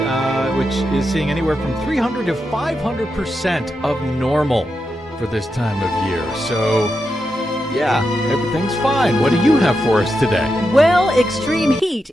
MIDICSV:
0, 0, Header, 1, 6, 480
1, 0, Start_track
1, 0, Key_signature, 0, "minor"
1, 0, Tempo, 777202
1, 259, Time_signature, 3, 2, 24, 8
1, 740, Tempo, 827586
1, 1220, Tempo, 870827
1, 3140, Tempo, 810811
1, 3620, Tempo, 748130
1, 5060, Tempo, 724638
1, 7201, End_track
2, 0, Start_track
2, 0, Title_t, "Violin section"
2, 0, Program_c, 0, 48
2, 21, Note_on_c, 0, 81, 48
2, 140, Note_off_c, 0, 81, 0
2, 148, Note_on_c, 0, 76, 51
2, 263, Note_off_c, 0, 76, 0
2, 265, Note_on_c, 0, 81, 51
2, 373, Note_off_c, 0, 81, 0
2, 383, Note_on_c, 0, 76, 48
2, 500, Note_off_c, 0, 76, 0
2, 504, Note_on_c, 0, 81, 46
2, 621, Note_off_c, 0, 81, 0
2, 626, Note_on_c, 0, 76, 41
2, 744, Note_off_c, 0, 76, 0
2, 748, Note_on_c, 0, 81, 48
2, 853, Note_off_c, 0, 81, 0
2, 864, Note_on_c, 0, 76, 42
2, 980, Note_off_c, 0, 76, 0
2, 981, Note_on_c, 0, 81, 46
2, 1100, Note_off_c, 0, 81, 0
2, 1106, Note_on_c, 0, 76, 39
2, 1224, Note_off_c, 0, 76, 0
2, 1225, Note_on_c, 0, 74, 39
2, 1332, Note_off_c, 0, 74, 0
2, 1343, Note_on_c, 0, 77, 36
2, 1454, Note_on_c, 0, 74, 36
2, 1459, Note_off_c, 0, 77, 0
2, 1575, Note_off_c, 0, 74, 0
2, 1575, Note_on_c, 0, 77, 39
2, 1694, Note_on_c, 0, 72, 37
2, 1697, Note_off_c, 0, 77, 0
2, 1809, Note_off_c, 0, 72, 0
2, 1818, Note_on_c, 0, 76, 34
2, 1935, Note_on_c, 0, 72, 35
2, 1940, Note_off_c, 0, 76, 0
2, 2054, Note_on_c, 0, 76, 32
2, 2059, Note_off_c, 0, 72, 0
2, 2176, Note_on_c, 0, 72, 38
2, 2179, Note_off_c, 0, 76, 0
2, 2292, Note_off_c, 0, 72, 0
2, 2298, Note_on_c, 0, 76, 35
2, 2422, Note_off_c, 0, 76, 0
2, 2422, Note_on_c, 0, 72, 39
2, 2544, Note_on_c, 0, 76, 35
2, 2545, Note_off_c, 0, 72, 0
2, 2665, Note_off_c, 0, 76, 0
2, 2669, Note_on_c, 0, 80, 37
2, 2779, Note_off_c, 0, 80, 0
2, 2788, Note_on_c, 0, 76, 33
2, 2909, Note_off_c, 0, 76, 0
2, 2918, Note_on_c, 0, 80, 34
2, 3032, Note_on_c, 0, 76, 40
2, 3033, Note_off_c, 0, 80, 0
2, 3143, Note_off_c, 0, 76, 0
2, 3147, Note_on_c, 0, 81, 67
2, 3600, Note_off_c, 0, 81, 0
2, 3619, Note_on_c, 0, 86, 71
2, 4105, Note_off_c, 0, 86, 0
2, 4116, Note_on_c, 0, 84, 67
2, 4590, Note_off_c, 0, 84, 0
2, 4590, Note_on_c, 0, 83, 78
2, 5053, Note_off_c, 0, 83, 0
2, 5068, Note_on_c, 0, 80, 85
2, 6001, Note_off_c, 0, 80, 0
2, 6016, Note_on_c, 0, 81, 75
2, 6376, Note_off_c, 0, 81, 0
2, 6382, Note_on_c, 0, 83, 62
2, 6493, Note_on_c, 0, 84, 78
2, 6498, Note_off_c, 0, 83, 0
2, 6974, Note_off_c, 0, 84, 0
2, 6979, Note_on_c, 0, 86, 67
2, 7201, Note_off_c, 0, 86, 0
2, 7201, End_track
3, 0, Start_track
3, 0, Title_t, "Violin section"
3, 0, Program_c, 1, 48
3, 18, Note_on_c, 1, 72, 53
3, 136, Note_on_c, 1, 69, 47
3, 138, Note_off_c, 1, 72, 0
3, 250, Note_on_c, 1, 72, 54
3, 257, Note_off_c, 1, 69, 0
3, 366, Note_off_c, 1, 72, 0
3, 375, Note_on_c, 1, 69, 47
3, 496, Note_off_c, 1, 69, 0
3, 496, Note_on_c, 1, 72, 41
3, 617, Note_off_c, 1, 72, 0
3, 617, Note_on_c, 1, 69, 43
3, 739, Note_off_c, 1, 69, 0
3, 741, Note_on_c, 1, 72, 41
3, 849, Note_off_c, 1, 72, 0
3, 857, Note_on_c, 1, 69, 44
3, 976, Note_off_c, 1, 69, 0
3, 982, Note_on_c, 1, 72, 43
3, 1100, Note_off_c, 1, 72, 0
3, 1106, Note_on_c, 1, 69, 41
3, 1220, Note_on_c, 1, 71, 43
3, 1224, Note_off_c, 1, 69, 0
3, 1330, Note_off_c, 1, 71, 0
3, 1347, Note_on_c, 1, 74, 37
3, 1461, Note_off_c, 1, 74, 0
3, 1466, Note_on_c, 1, 71, 34
3, 1581, Note_off_c, 1, 71, 0
3, 1590, Note_on_c, 1, 74, 36
3, 1704, Note_off_c, 1, 74, 0
3, 1709, Note_on_c, 1, 69, 41
3, 1816, Note_off_c, 1, 69, 0
3, 1828, Note_on_c, 1, 72, 37
3, 1945, Note_off_c, 1, 72, 0
3, 1955, Note_on_c, 1, 69, 34
3, 2069, Note_off_c, 1, 69, 0
3, 2075, Note_on_c, 1, 72, 36
3, 2190, Note_off_c, 1, 72, 0
3, 2198, Note_on_c, 1, 69, 32
3, 2304, Note_off_c, 1, 69, 0
3, 2319, Note_on_c, 1, 72, 31
3, 2433, Note_off_c, 1, 72, 0
3, 2442, Note_on_c, 1, 69, 35
3, 2555, Note_off_c, 1, 69, 0
3, 2562, Note_on_c, 1, 72, 31
3, 2674, Note_off_c, 1, 72, 0
3, 2681, Note_on_c, 1, 71, 32
3, 2786, Note_off_c, 1, 71, 0
3, 2799, Note_on_c, 1, 68, 32
3, 2915, Note_off_c, 1, 68, 0
3, 2921, Note_on_c, 1, 71, 36
3, 3034, Note_off_c, 1, 71, 0
3, 3043, Note_on_c, 1, 68, 36
3, 3149, Note_off_c, 1, 68, 0
3, 3151, Note_on_c, 1, 69, 60
3, 3602, Note_off_c, 1, 69, 0
3, 3631, Note_on_c, 1, 74, 59
3, 4111, Note_off_c, 1, 74, 0
3, 4121, Note_on_c, 1, 72, 55
3, 4591, Note_on_c, 1, 71, 65
3, 4593, Note_off_c, 1, 72, 0
3, 5054, Note_off_c, 1, 71, 0
3, 5065, Note_on_c, 1, 68, 70
3, 6000, Note_off_c, 1, 68, 0
3, 6013, Note_on_c, 1, 69, 60
3, 6367, Note_off_c, 1, 69, 0
3, 6379, Note_on_c, 1, 71, 56
3, 6491, Note_on_c, 1, 72, 60
3, 6496, Note_off_c, 1, 71, 0
3, 6973, Note_off_c, 1, 72, 0
3, 6973, Note_on_c, 1, 74, 54
3, 7201, Note_off_c, 1, 74, 0
3, 7201, End_track
4, 0, Start_track
4, 0, Title_t, "Viola section"
4, 0, Program_c, 2, 48
4, 23, Note_on_c, 2, 64, 49
4, 141, Note_off_c, 2, 64, 0
4, 146, Note_on_c, 2, 69, 45
4, 262, Note_off_c, 2, 69, 0
4, 265, Note_on_c, 2, 64, 54
4, 373, Note_off_c, 2, 64, 0
4, 388, Note_on_c, 2, 69, 49
4, 498, Note_on_c, 2, 64, 47
4, 503, Note_off_c, 2, 69, 0
4, 616, Note_on_c, 2, 69, 41
4, 618, Note_off_c, 2, 64, 0
4, 739, Note_off_c, 2, 69, 0
4, 739, Note_on_c, 2, 64, 47
4, 848, Note_off_c, 2, 64, 0
4, 856, Note_on_c, 2, 69, 44
4, 976, Note_off_c, 2, 69, 0
4, 977, Note_on_c, 2, 64, 40
4, 1098, Note_off_c, 2, 64, 0
4, 1098, Note_on_c, 2, 69, 42
4, 1219, Note_on_c, 2, 65, 39
4, 1221, Note_off_c, 2, 69, 0
4, 1329, Note_off_c, 2, 65, 0
4, 1338, Note_on_c, 2, 69, 39
4, 1456, Note_off_c, 2, 69, 0
4, 1457, Note_on_c, 2, 65, 37
4, 1576, Note_off_c, 2, 65, 0
4, 1577, Note_on_c, 2, 69, 36
4, 1694, Note_on_c, 2, 72, 38
4, 1698, Note_off_c, 2, 69, 0
4, 1809, Note_off_c, 2, 72, 0
4, 1820, Note_on_c, 2, 69, 37
4, 1941, Note_off_c, 2, 69, 0
4, 1944, Note_on_c, 2, 72, 33
4, 2063, Note_off_c, 2, 72, 0
4, 2064, Note_on_c, 2, 69, 31
4, 2184, Note_off_c, 2, 69, 0
4, 2186, Note_on_c, 2, 72, 37
4, 2297, Note_off_c, 2, 72, 0
4, 2303, Note_on_c, 2, 69, 37
4, 2425, Note_off_c, 2, 69, 0
4, 2428, Note_on_c, 2, 72, 36
4, 2547, Note_off_c, 2, 72, 0
4, 2552, Note_on_c, 2, 69, 33
4, 2669, Note_off_c, 2, 69, 0
4, 2671, Note_on_c, 2, 64, 35
4, 2781, Note_off_c, 2, 64, 0
4, 2794, Note_on_c, 2, 68, 35
4, 2912, Note_off_c, 2, 68, 0
4, 2920, Note_on_c, 2, 64, 34
4, 3033, Note_off_c, 2, 64, 0
4, 3037, Note_on_c, 2, 68, 32
4, 3146, Note_off_c, 2, 68, 0
4, 3150, Note_on_c, 2, 60, 51
4, 3150, Note_on_c, 2, 64, 50
4, 4085, Note_off_c, 2, 60, 0
4, 4085, Note_off_c, 2, 64, 0
4, 4108, Note_on_c, 2, 64, 46
4, 4110, Note_on_c, 2, 60, 48
4, 4576, Note_off_c, 2, 64, 0
4, 4577, Note_off_c, 2, 60, 0
4, 4588, Note_on_c, 2, 59, 57
4, 4589, Note_on_c, 2, 65, 54
4, 5052, Note_off_c, 2, 59, 0
4, 5060, Note_off_c, 2, 65, 0
4, 5067, Note_on_c, 2, 65, 62
4, 5069, Note_on_c, 2, 59, 66
4, 6001, Note_off_c, 2, 65, 0
4, 6002, Note_off_c, 2, 59, 0
4, 6019, Note_on_c, 2, 64, 57
4, 6020, Note_on_c, 2, 57, 56
4, 6490, Note_off_c, 2, 64, 0
4, 6491, Note_off_c, 2, 57, 0
4, 6498, Note_on_c, 2, 64, 50
4, 6499, Note_on_c, 2, 57, 54
4, 6965, Note_off_c, 2, 57, 0
4, 6967, Note_off_c, 2, 64, 0
4, 6973, Note_on_c, 2, 57, 41
4, 6973, Note_on_c, 2, 69, 44
4, 7201, Note_off_c, 2, 57, 0
4, 7201, Note_off_c, 2, 69, 0
4, 7201, End_track
5, 0, Start_track
5, 0, Title_t, "Cello section"
5, 0, Program_c, 3, 48
5, 0, Note_on_c, 3, 64, 88
5, 246, Note_off_c, 3, 64, 0
5, 256, Note_on_c, 3, 55, 85
5, 975, Note_off_c, 3, 55, 0
5, 976, Note_on_c, 3, 57, 64
5, 1220, Note_off_c, 3, 57, 0
5, 1222, Note_on_c, 3, 59, 64
5, 1698, Note_off_c, 3, 59, 0
5, 1700, Note_on_c, 3, 60, 60
5, 2648, Note_off_c, 3, 60, 0
5, 3147, Note_on_c, 3, 45, 49
5, 4563, Note_off_c, 3, 45, 0
5, 4592, Note_on_c, 3, 45, 66
5, 5994, Note_off_c, 3, 45, 0
5, 6019, Note_on_c, 3, 45, 61
5, 6487, Note_off_c, 3, 45, 0
5, 6493, Note_on_c, 3, 43, 52
5, 6970, Note_on_c, 3, 41, 44
5, 6974, Note_off_c, 3, 43, 0
5, 7201, Note_off_c, 3, 41, 0
5, 7201, End_track
6, 0, Start_track
6, 0, Title_t, "Double bass section"
6, 0, Program_c, 4, 48
6, 0, Note_on_c, 4, 33, 63
6, 201, Note_off_c, 4, 33, 0
6, 255, Note_on_c, 4, 36, 67
6, 681, Note_off_c, 4, 36, 0
6, 739, Note_on_c, 4, 36, 57
6, 1162, Note_off_c, 4, 36, 0
6, 1216, Note_on_c, 4, 38, 51
6, 1638, Note_off_c, 4, 38, 0
6, 1698, Note_on_c, 4, 40, 43
6, 2126, Note_off_c, 4, 40, 0
6, 2180, Note_on_c, 4, 40, 45
6, 2608, Note_off_c, 4, 40, 0
6, 2665, Note_on_c, 4, 40, 44
6, 3087, Note_off_c, 4, 40, 0
6, 3142, Note_on_c, 4, 33, 48
6, 4560, Note_off_c, 4, 33, 0
6, 4593, Note_on_c, 4, 33, 65
6, 5994, Note_off_c, 4, 33, 0
6, 6023, Note_on_c, 4, 33, 58
6, 6489, Note_off_c, 4, 33, 0
6, 6501, Note_on_c, 4, 31, 50
6, 6977, Note_on_c, 4, 29, 45
6, 6978, Note_off_c, 4, 31, 0
6, 7201, Note_off_c, 4, 29, 0
6, 7201, End_track
0, 0, End_of_file